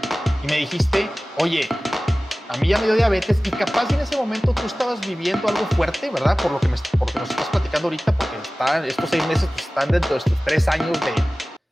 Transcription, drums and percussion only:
0.03 cross-stick, closed hi-hat
0.12 clap
0.26 kick, cross-stick, closed hi-hat
0.49 closed hi-hat
0.71 closed hi-hat
0.80 kick
0.94 cross-stick, clap, closed hi-hat
1.17 closed hi-hat
1.40 closed hi-hat
1.62 closed hi-hat
1.71 cross-stick
1.85 cross-stick, closed hi-hat
1.94 clap
2.08 kick, cross-stick, closed hi-hat
2.31 closed hi-hat
2.54 closed hi-hat
2.62 kick
2.77 clap, closed hi-hat
2.99 kick, closed hi-hat
3.22 closed hi-hat
3.30 kick
3.45 closed hi-hat
3.53 cross-stick
3.67 cross-stick, closed hi-hat
3.75 clap
3.89 kick, cross-stick, closed hi-hat
4.12 closed hi-hat
4.35 closed hi-hat
4.44 kick
4.58 cross-stick, clap, closed hi-hat
4.80 closed hi-hat
5.03 closed hi-hat
5.25 closed hi-hat
5.34 cross-stick
5.48 cross-stick, closed hi-hat
5.56 clap
5.71 kick, cross-stick, closed hi-hat
5.94 closed hi-hat
6.17 closed hi-hat
6.25 kick
6.40 clap, closed hi-hat
6.62 kick, closed hi-hat
6.85 closed hi-hat
6.93 kick
7.08 closed hi-hat
7.17 cross-stick
7.30 cross-stick, closed hi-hat
7.39 clap
7.53 kick, cross-stick, closed hi-hat
7.76 closed hi-hat
7.99 closed hi-hat
8.07 kick
8.21 cross-stick, clap, closed hi-hat
8.44 closed hi-hat
8.67 closed hi-hat
8.90 closed hi-hat
8.98 cross-stick
9.12 cross-stick, closed hi-hat
9.21 clap
9.35 kick, cross-stick, closed hi-hat
9.58 closed hi-hat
9.81 closed hi-hat
9.89 kick
10.04 clap, closed hi-hat
10.26 kick, closed hi-hat
10.49 closed hi-hat
10.57 kick
10.72 closed hi-hat
10.80 cross-stick
10.94 cross-stick, closed hi-hat
11.03 clap
11.17 kick, cross-stick, closed hi-hat
11.40 closed hi-hat

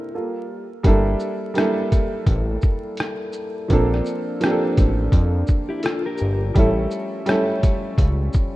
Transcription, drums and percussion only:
0.84 kick, closed hi-hat
1.20 shaker
1.55 cross-stick, closed hi-hat
1.92 kick, closed hi-hat, shaker
2.26 kick, closed hi-hat
2.62 kick, shaker
2.97 cross-stick, closed hi-hat
3.33 shaker
3.70 kick, closed hi-hat
3.94 cross-stick
4.06 shaker
4.41 cross-stick, closed hi-hat
4.77 kick, closed hi-hat, shaker
5.12 kick, closed hi-hat
5.47 kick, shaker
5.83 cross-stick, closed hi-hat
6.18 shaker
6.56 kick, closed hi-hat
6.91 shaker
7.26 cross-stick, closed hi-hat
7.63 kick, closed hi-hat, shaker
7.98 kick, closed hi-hat
8.33 kick, shaker

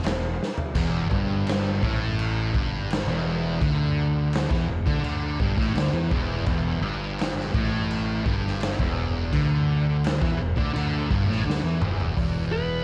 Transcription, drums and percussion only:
0.04 snare, crash
0.43 snare
0.58 floor tom
0.75 kick, splash, crash
1.11 kick
1.47 snare, crash
1.83 kick
2.19 crash
2.54 kick
2.90 snare, crash
3.61 kick, crash
4.33 snare, crash
4.51 kick, snare
4.87 kick
5.04 crash
5.40 kick
5.58 kick, snare
5.75 snare, crash
6.11 kick
6.46 kick, crash
7.19 snare, crash
7.40 snare
7.54 kick
7.91 crash
8.26 kick
8.47 snare
8.61 snare, crash
8.79 kick
9.33 kick, crash
10.04 snare, crash
10.22 kick, snare
10.57 kick
10.76 crash
11.11 kick
11.31 snare
11.50 snare
11.82 mid tom
12.00 floor tom
12.17 kick, open hi-hat

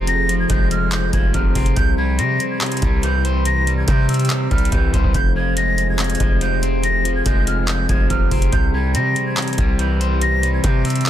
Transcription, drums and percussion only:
0.07 closed hi-hat
0.29 closed hi-hat
0.50 kick, closed hi-hat
0.71 closed hi-hat
0.92 clap, closed hi-hat
1.13 kick, closed hi-hat
1.34 kick, closed hi-hat
1.55 kick, closed hi-hat, open hi-hat
1.66 closed hi-hat
1.76 kick, closed hi-hat
2.19 closed hi-hat
2.40 closed hi-hat
2.61 clap, closed hi-hat
2.66 closed hi-hat
2.72 closed hi-hat
2.77 closed hi-hat
2.82 kick, closed hi-hat
3.03 closed hi-hat
3.25 closed hi-hat
3.45 closed hi-hat
3.67 closed hi-hat
3.88 kick, closed hi-hat
4.09 closed hi-hat, open hi-hat
4.14 closed hi-hat
4.19 closed hi-hat
4.25 closed hi-hat
4.30 clap, closed hi-hat
4.51 kick, closed hi-hat
4.58 closed hi-hat
4.65 closed hi-hat
4.72 kick, closed hi-hat
4.93 kick, closed hi-hat
5.04 kick
5.14 kick, closed hi-hat
5.57 closed hi-hat
5.78 closed hi-hat
5.99 clap, closed hi-hat
6.04 closed hi-hat
6.10 closed hi-hat
6.15 closed hi-hat
6.20 kick, closed hi-hat
6.41 closed hi-hat
6.63 closed hi-hat
6.84 closed hi-hat
7.05 closed hi-hat
7.26 kick, closed hi-hat
7.47 closed hi-hat
7.68 clap, closed hi-hat
7.89 kick, closed hi-hat
8.10 kick, closed hi-hat
8.31 kick, closed hi-hat, open hi-hat
8.42 closed hi-hat
8.53 kick, closed hi-hat
8.95 closed hi-hat
9.16 closed hi-hat
9.37 clap, closed hi-hat
9.42 closed hi-hat
9.48 closed hi-hat
9.53 closed hi-hat
9.58 kick, closed hi-hat
9.79 closed hi-hat
10.01 closed hi-hat
10.22 closed hi-hat
10.43 closed hi-hat
10.64 kick, closed hi-hat
10.85 closed hi-hat, open hi-hat
10.90 closed hi-hat
10.95 closed hi-hat
11.01 closed hi-hat
11.06 clap, closed hi-hat

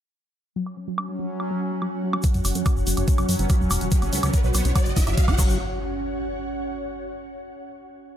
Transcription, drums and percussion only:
0.66 high woodblock
0.98 high woodblock
1.40 high woodblock
1.82 high woodblock
2.13 high woodblock
2.23 kick, closed hi-hat, shaker
2.34 closed hi-hat, shaker
2.45 open hi-hat, high woodblock, shaker
2.55 closed hi-hat, shaker
2.66 kick, closed hi-hat, high woodblock, shaker
2.77 shaker
2.87 open hi-hat, shaker
2.96 closed hi-hat, high woodblock, shaker
3.08 kick, closed hi-hat, shaker
3.18 closed hi-hat, high woodblock, shaker
3.29 open hi-hat, shaker
3.39 closed hi-hat, shaker
3.49 kick, closed hi-hat, high woodblock, shaker
3.61 shaker
3.71 open hi-hat, high woodblock, shaker
3.81 closed hi-hat, shaker
3.91 kick, closed hi-hat, shaker
4.02 closed hi-hat, high woodblock, shaker
4.13 open hi-hat, shaker
4.23 closed hi-hat, high woodblock, shaker
4.34 kick, closed hi-hat, shaker
4.44 shaker
4.54 open hi-hat, high woodblock, shaker
4.65 closed hi-hat, shaker
4.76 kick, closed hi-hat, high woodblock, shaker
4.86 closed hi-hat, shaker
4.96 kick, open hi-hat, shaker
5.07 closed hi-hat, high woodblock, shaker
5.17 kick, closed hi-hat, shaker
5.28 kick, high woodblock, shaker
5.38 kick, crash, shaker
5.49 shaker

